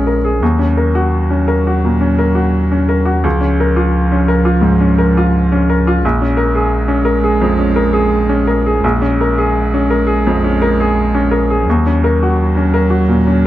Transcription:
0.00 0.43 A#1 medium
0.00 0.44 F2 soft
0.00 0.37 G#3 medium
0.00 0.44 C#4 soft
0.00 0.24 G#4 soft
0.00 0.07 A#4 soft
0.07 0.35 A#4 soft
0.24 0.42 G#4 soft
0.41 3.26 D#2 medium
0.41 1.80 D#2 medium
0.41 3.21 F#3 medium
0.59 0.87 C#4 soft
0.77 1.06 A#4 soft
0.95 1.52 F#4 soft
1.30 1.59 C#4 soft
1.48 1.76 A#4 soft
1.67 1.95 F#4 soft
1.84 2.12 A#2 soft
2.01 2.29 C#4 soft
2.19 2.47 A#4 soft
2.35 2.92 F#4 soft
2.72 3.00 C#4 soft
2.89 3.17 A#4 soft
3.05 3.24 F#4 soft
3.24 4.60 C#2 medium
3.24 6.04 C#2 medium
3.24 5.99 F3 medium
3.41 3.69 C#4 soft
3.60 3.88 A#4 soft
3.76 4.33 F4 soft
4.12 4.40 C#4 soft
4.28 4.57 A#4 medium
4.45 4.74 F4 soft
4.61 4.91 G#2 soft
4.80 5.09 C#4 soft
4.98 5.27 A#4 medium
5.17 5.73 F4 medium
5.52 5.79 C#4 soft
5.69 5.97 A#4 soft
5.87 6.04 F4 soft
6.02 8.81 A#1 medium
6.02 7.39 A#1 medium
6.02 8.78 G#3 medium
6.22 6.49 C#4 soft
6.37 6.65 A#4 medium
6.55 7.10 G#4 soft
6.88 7.17 C#4 medium
7.05 7.34 A#4 medium
7.24 7.52 G#4 medium
7.41 7.70 F2 soft
7.59 7.87 C#4 soft
7.76 8.05 A#4 medium
7.93 8.50 G#4 medium
8.29 8.58 C#4 medium
8.47 8.76 A#4 medium
8.66 8.94 G#4 medium
8.81 11.67 A#1 medium
8.81 10.21 A#1 medium
8.81 11.61 G#3 medium
9.02 9.30 C#4 medium
9.21 9.48 A#4 soft
9.38 9.94 G#4 medium
9.74 10.01 C#4 medium
9.90 10.18 A#4 medium
10.07 10.35 G#4 medium
10.27 10.54 F2 medium
10.44 10.71 C#4 soft
10.62 10.89 A#4 medium
10.80 11.35 G#4 medium
11.15 11.42 C#4 medium
11.31 11.59 A#4 medium
11.50 11.67 G#4 soft
11.64 13.47 D#2 medium
11.64 13.47 F#3 medium
11.70 13.06 D#2 medium
11.87 12.14 C#4 soft
12.04 12.31 A#4 medium
12.23 12.77 F#4 medium
12.57 12.84 C#4 soft
12.74 13.01 A#4 medium
12.90 13.19 F#4 soft
13.08 13.37 A#2 soft
13.27 13.47 C#4 soft

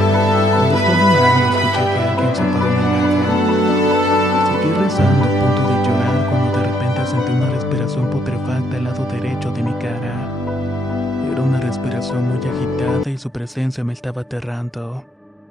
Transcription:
0.00 1.11 G2 medium
0.00 2.34 G2 medium
0.00 2.42 G2 medium
0.00 2.34 B3 medium
0.00 0.73 E4 medium
0.00 0.35 G4 medium
0.00 0.74 A4 loud
0.00 0.55 B4 medium
0.00 2.37 E5 medium
0.00 0.95 G5 medium
0.00 0.72 A5 medium
0.00 1.15 B5 medium
0.14 2.17 E4 soft
0.14 0.46 B4 medium
0.34 0.66 G4 medium
0.34 1.97 G4 medium
0.52 0.85 B4 medium
0.52 1.76 B4 medium
0.74 1.06 E4 medium
0.74 1.15 G4 medium
0.74 1.54 B4 loud
0.74 1.56 E5 medium
0.74 1.53 B5 medium
0.94 1.26 B4 medium
0.94 1.34 G5 medium
1.15 1.47 E5 medium
1.15 1.56 F#5 medium
1.15 3.67 B5 medium
1.35 1.68 B4 soft
1.35 2.42 G5 medium
1.54 2.38 E4 medium
1.54 1.76 B4 loud
1.54 1.88 E5 soft
1.54 2.42 E5 medium
1.54 1.75 B5 medium
1.75 1.97 G4 medium
1.75 3.02 B4 medium
1.75 1.96 D5 soft
1.75 1.96 G5 medium
1.96 2.17 E4 medium
1.96 2.42 G4 medium
1.96 2.17 E5 medium
1.96 2.30 E5 medium
2.17 2.38 C4 medium
2.17 2.42 E4 soft
2.17 2.38 B4 medium
2.17 2.38 C5 medium
2.37 4.93 F#2 medium
2.37 5.01 F#2 medium
2.37 3.23 B3 medium
2.37 3.25 D4 medium
2.37 3.24 D4 medium
2.37 2.80 D5 medium
2.37 3.25 D5 medium
2.60 4.53 B3 soft
2.60 2.95 B4 medium
2.81 3.24 D4 medium
2.81 3.17 D4 medium
2.81 3.22 F#5 medium
3.03 4.09 B4 medium
3.03 3.38 B4 soft
3.24 3.68 A3 medium
3.24 3.60 B3 medium
3.24 4.31 D4 medium
3.24 4.08 F#4 medium
3.24 4.97 A4 loud
3.24 4.08 F#5 medium
3.24 4.97 A5 medium
3.47 3.81 B4 soft
3.47 3.87 D5 medium
3.68 4.11 B3 medium
3.68 4.02 D4 medium
3.68 6.28 B5 medium
3.89 4.24 B4 soft
3.89 6.06 D5 medium
4.10 4.53 D4 medium
4.10 4.45 D4 soft
4.10 4.95 F#4 medium
4.10 5.62 B4 medium
4.10 4.96 D5 medium
4.31 4.53 C4 soft
4.31 5.40 D4 soft
4.54 4.97 A3 medium
4.54 5.18 B3 soft
4.54 4.89 B4 soft
4.75 5.01 F#3 soft
4.75 4.98 D4 soft
4.97 7.35 G2 medium
4.97 7.40 G2 medium
4.97 7.56 G2 medium
4.97 6.27 G2 medium
4.97 7.40 B3 medium
4.97 7.40 D4 medium
4.97 6.70 G4 medium
4.97 5.75 D5 medium
4.97 6.70 G5 medium
5.19 7.14 B3 soft
5.19 5.55 B4 soft
5.41 5.84 D4 soft
5.41 5.77 D4 soft
5.63 6.72 B4 soft
5.63 5.99 B4 soft
5.85 6.21 B3 soft
5.85 6.93 D4 medium
5.85 6.26 E5 medium
6.07 6.43 B4 soft
6.07 6.49 D5 soft
6.29 6.66 D4 medium
6.29 6.74 D5 medium
6.29 10.19 B5 soft
6.51 6.87 B4 soft
6.51 10.10 D5 soft
6.73 7.09 D4 soft
6.73 7.53 B4 soft
6.73 7.17 G5 medium
6.94 7.18 C4 soft
6.94 7.48 D4 soft
7.15 7.44 B3 soft
7.15 7.51 B4 soft
7.15 7.61 F#5 medium
7.38 9.88 G2 soft
7.38 7.63 D3 soft
7.38 7.60 D4 soft
7.45 11.35 B3 soft
7.50 10.06 D4 soft
7.54 10.02 B4 soft
7.58 12.43 G1 soft
7.58 12.43 G2 soft
7.58 10.03 G2 soft
7.58 12.42 B3 soft
7.58 12.43 B3 soft
7.58 10.03 D4 soft
7.58 12.42 G4 soft
7.58 10.03 D5 soft
8.02 8.69 B4 soft
8.44 9.10 B3 soft
8.86 9.51 D4 soft
9.27 9.91 D3 soft
9.66 10.07 B4 soft
9.89 12.41 G2 soft
9.98 12.45 E4 soft
10.03 12.42 G2 soft
10.03 12.41 B4 soft
10.07 12.43 E4 soft
10.07 12.47 E5 soft
10.47 11.12 B4 soft
10.90 11.53 B3 soft
11.29 11.92 E4 soft
11.69 12.31 G3 soft
12.09 12.48 B4 soft
12.29 13.04 F#2 soft
12.33 13.04 A3 soft
12.38 13.04 D4 soft
12.42 13.04 B4 soft
12.46 13.04 F#1 medium
12.46 13.04 F#2 medium
12.46 13.04 F#2 soft
12.46 13.04 B3 medium
12.46 13.04 D4 medium
12.46 13.04 A4 soft
12.46 13.04 D5 medium
12.88 13.04 B4 soft

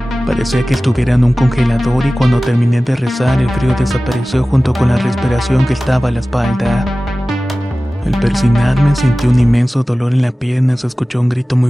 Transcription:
0.00 0.30 D#1 loud
0.10 0.31 A#3 medium
0.10 cajon slap soft
0.17 cajon slap soft
0.24 cajon slap soft
0.31 0.75 D#1 loud
0.31 1.36 A#3 medium
0.31 cajon slap medium
0.52 1.79 G4 medium
0.52 cajon slap soft
0.74 0.94 G2 loud
0.74 cajon slap loud
0.95 1.15 A#1 loud
0.95 cajon slap soft
1.16 1.57 D#1 loud
1.16 cajon slap soft
1.37 1.57 A#3 medium
1.37 cajon slap soft
1.58 2.43 D#1 loud
1.58 1.78 A#3 medium
1.58 cajon slap soft
1.79 1.99 A#3 medium
1.79 cajon slap soft
2.00 3.05 A#3 medium
2.00 cajon slap soft
2.22 3.27 G4 medium
2.43 cajon slap loud
2.64 cajon slap soft
2.85 cajon slap soft
3.06 3.27 A#3 medium
3.06 cajon slap soft
3.27 3.47 C2 loud
3.27 3.47 G3 medium
3.27 cajon slap soft
3.48 3.69 A#1 loud
3.48 3.68 G3 medium
3.48 cajon slap soft
3.69 3.90 C2 loud
3.69 4.74 G3 medium
3.69 cajon slap medium
3.91 4.11 C2 loud
3.91 5.17 D#4 medium
4.12 cajon slap loud
4.17 cajon slap soft
4.22 cajon slap soft
4.28 cajon slap soft
4.33 4.55 C2 loud
4.33 cajon slap soft
4.40 cajon slap soft
4.47 cajon slap soft
4.54 4.64 D2 loud
4.54 cajon slap soft
4.61 4.98 D#2 loud
4.61 cajon slap soft
4.68 cajon slap soft
4.75 4.95 G3 medium
4.75 cajon slap medium
4.96 5.14 C3 loud
4.96 5.16 G3 loud
4.96 cajon slap soft
5.12 5.27 D#2 loud
5.18 5.37 G3 medium
5.18 cajon slap soft
5.28 6.51 C2 loud
5.38 6.43 G3 medium
5.38 cajon slap soft
5.59 6.65 D#4 medium
5.59 cajon slap soft
5.81 cajon slap loud
6.02 cajon slap soft
6.23 cajon slap soft
6.28 cajon slap soft
6.34 cajon slap soft
6.39 cajon slap soft
6.44 6.64 G3 medium
6.44 cajon slap soft
6.55 cajon slap soft
6.65 6.86 G1 loud
6.65 6.85 G3 loud
6.65 cajon slap soft
6.86 7.07 G1 loud
6.86 7.06 G3 medium
6.86 cajon slap soft
7.07 7.28 G1 loud
7.07 8.12 G3 medium
7.07 cajon slap medium
7.29 7.69 G2 loud
7.29 8.55 D4 medium
7.50 cajon slap loud
7.55 cajon slap soft
7.60 cajon slap soft
7.66 cajon slap soft
7.71 7.94 D2 loud
7.71 cajon slap soft
7.78 cajon slap soft
7.85 cajon slap soft
7.92 8.02 G2 loud
7.92 cajon slap soft
7.99 8.63 G1 loud
7.99 cajon slap soft
8.06 cajon slap soft
8.13 8.33 G3 medium
8.13 cajon slap medium
8.34 8.54 G3 loud
8.34 cajon slap soft
8.55 8.75 G3 medium
8.55 cajon slap soft
8.63 9.37 G1 loud
8.63 cajon slap soft
8.70 cajon slap soft
8.76 9.55 G3 medium
8.76 cajon slap medium
8.98 9.55 D4 medium
9.19 cajon slap loud
9.40 9.55 G1 loud
9.40 cajon slap soft
9.50 cajon slap soft

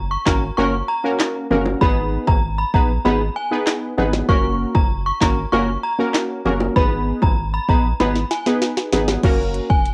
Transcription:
0.00 0.17 F#1 medium
0.11 0.21 C#6 medium
0.26 0.51 G#1 medium
0.26 0.44 A#3 medium
0.26 0.44 C#4 medium
0.26 0.44 F#4 medium
0.26 0.44 A#4 medium
0.26 0.36 A#5 medium
0.26 kick medium
0.26 snare loud
0.26 clap medium
0.57 0.82 F#1 loud
0.57 0.75 A#3 medium
0.57 0.75 C#4 medium
0.57 0.75 F#4 medium
0.57 0.75 A#4 loud
0.57 0.67 C#6 medium
0.57 high bongo medium
0.88 0.98 A#5 medium
1.04 1.47 A#3 medium
1.04 1.47 C#4 medium
1.04 1.47 F#4 medium
1.04 1.47 A#4 medium
1.20 snare loud
1.20 clap medium
1.50 1.75 F#1 medium
1.50 1.79 A#3 medium
1.50 1.79 C#4 medium
1.50 1.79 F#4 medium
1.50 1.79 A#4 medium
1.50 low bongo medium
1.66 high bongo medium
1.81 2.17 G#1 loud
1.81 2.38 B3 medium
1.81 2.38 D#4 medium
1.81 2.38 G#4 medium
1.81 2.38 B4 loud
1.81 1.91 B5 loud
1.81 kick medium
1.81 high bongo medium
2.27 2.64 G#1 medium
2.27 2.38 A#5 medium
2.27 kick loud
2.27 high bongo medium
2.58 2.68 B5 medium
2.74 2.98 A#1 medium
2.74 2.91 B3 medium
2.74 2.91 D#4 medium
2.74 2.91 G#4 medium
2.74 2.91 B4 medium
2.74 2.84 A#5 medium
2.74 kick medium
3.05 3.29 G#1 loud
3.05 3.22 B3 medium
3.05 3.22 D#4 medium
3.05 3.22 G#4 medium
3.05 3.22 B4 loud
3.05 3.15 B5 medium
3.05 high bongo medium
3.36 3.46 G#5 medium
3.51 3.94 B3 medium
3.51 3.94 D#4 medium
3.51 3.94 G#4 medium
3.51 3.94 B4 medium
3.67 snare loud
3.67 clap medium
3.98 4.22 G#1 medium
3.98 4.26 B3 medium
3.98 4.26 D#4 medium
3.98 4.26 G#4 medium
3.98 4.27 B4 medium
3.98 low bongo medium
4.13 snare medium
4.13 high bongo medium
4.29 4.65 F#1 loud
4.29 4.86 A#3 medium
4.29 4.86 C#4 medium
4.29 4.86 F#4 medium
4.29 4.86 A#4 loud
4.29 4.39 C#6 loud
4.29 kick loud
4.29 high bongo medium
4.75 5.11 F#1 medium
4.75 4.85 A#5 medium
4.75 kick loud
4.75 high bongo medium
5.06 5.16 C#6 medium
5.21 5.46 G#1 medium
5.21 5.39 A#3 medium
5.21 5.39 C#4 medium
5.21 5.39 F#4 medium
5.21 5.39 A#4 medium
5.21 5.32 A#5 medium
5.21 kick medium
5.21 snare loud
5.21 clap medium
5.52 5.77 F#1 loud
5.52 5.70 A#3 loud
5.52 5.70 C#4 medium
5.52 5.70 F#4 medium
5.52 5.70 A#4 loud
5.52 5.62 C#6 medium
5.52 high bongo medium
5.83 5.93 A#5 medium
5.99 6.42 A#3 medium
5.99 6.42 C#4 medium
5.99 6.42 F#4 medium
5.99 6.42 A#4 medium
6.14 snare loud
6.14 clap medium
6.45 6.69 F#1 medium
6.45 6.74 A#3 medium
6.45 6.74 C#4 medium
6.45 6.74 F#4 medium
6.45 6.74 A#4 medium
6.45 low bongo medium
6.60 high bongo medium
6.76 7.12 G#1 loud
6.76 7.33 B3 medium
6.76 7.33 D#4 medium
6.76 7.33 G#4 medium
6.76 7.33 B4 loud
6.76 6.86 B5 loud
6.76 kick loud
6.76 high bongo medium
7.22 7.59 G#1 medium
7.22 7.33 A#5 medium
7.22 kick loud
7.22 high bongo medium
7.54 7.64 B5 medium
7.69 7.93 A#1 medium
7.69 7.86 B3 medium
7.69 7.86 D#4 medium
7.69 7.86 G#4 medium
7.69 7.86 B4 medium
7.69 7.79 A#5 medium
7.69 kick medium
8.00 8.24 G#1 loud
8.00 8.17 B3 loud
8.00 8.17 D#4 medium
8.00 8.17 G#4 medium
8.00 8.17 B4 loud
8.00 8.10 B5 medium
8.00 snare medium
8.00 high bongo medium
8.15 snare medium
8.31 8.41 G#5 medium
8.31 snare medium
8.46 8.89 B3 medium
8.46 8.89 D#4 medium
8.46 8.89 G#4 medium
8.46 8.89 B4 medium
8.46 snare medium
8.62 snare medium
8.77 snare medium
8.93 9.17 G#1 medium
8.93 9.21 B3 medium
8.93 9.21 D#4 medium
8.93 9.21 G#4 medium
8.93 9.21 B4 medium
8.93 snare loud
8.93 low bongo medium
9.08 snare medium
9.08 high bongo medium
9.23 9.60 F#1 loud
9.23 9.81 A#3 medium
9.23 9.81 C#4 medium
9.23 9.81 F#4 medium
9.23 9.81 A#4 loud
9.23 kick loud
9.23 closed hi-hat medium
9.23 crash loud
9.23 high bongo medium
9.54 closed hi-hat medium
9.70 9.93 F1 loud
9.70 9.90 G#5 medium
9.70 kick loud
9.85 closed hi-hat medium

